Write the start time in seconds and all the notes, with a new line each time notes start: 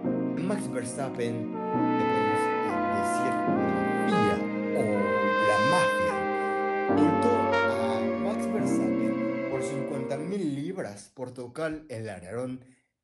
Already playing: A#3 C4
0.04 C3 F#3 A#3 D#4 C5
1.54 A4
1.73 B2 F#3 A3 C#4
1.77 A3 D#4 B4
2.70 F4
3.47 A#2 F3 G#3 C4 C#4 D#4 A#4 C5
3.56 G4
4.12 G#4
4.95 C5
6.11 G4
6.88 G2 G3 A#3 C#4 F4 G4 C#5
6.97 A4
7.52 A#4
8.58 C3 G3
8.62 A#3 C#4 E4 C5 C#5
8.69 E4
9.51 G4
9.95 A#4